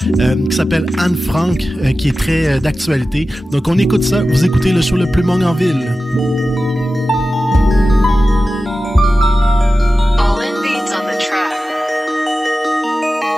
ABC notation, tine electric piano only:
X:1
M:4/4
L:1/8
Q:1/4=64
K:Em
V:1 name="Tine electric piano"
[E,,G,A,B,DF]8 | [B,,A,C^DF]4- [B,,A,CDF] [B,,A,C=D^DA]3 | [G,A,DEF]8 |]